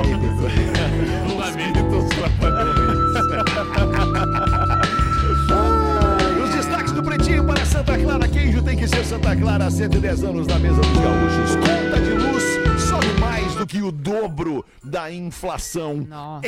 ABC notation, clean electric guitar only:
X:1
M:4/4
L:1/16
Q:"Swing 16ths" 1/4=88
K:Dlyd
V:1 name="Clean electric guitar"
z4 [E,C] [G,E] [A,F]2 [B,G] [CA]3 z4 | z16 | z16 | z16 |
z16 |]